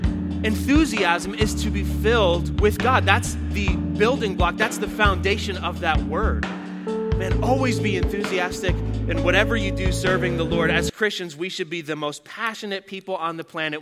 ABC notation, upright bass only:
X:1
M:4/4
L:1/16
Q:"Swing 16ths" 1/4=66
K:A
V:1 name="Upright bass" clef=bass
E,,3 z3 D,,4- D,, E,, F,,2 ^D,,2 | E,,3 z3 E,,4- E,, D,, z3 G,,, | A,,,3 z3 G,,,4- G,,, A,,, C,,2 D,,2 |]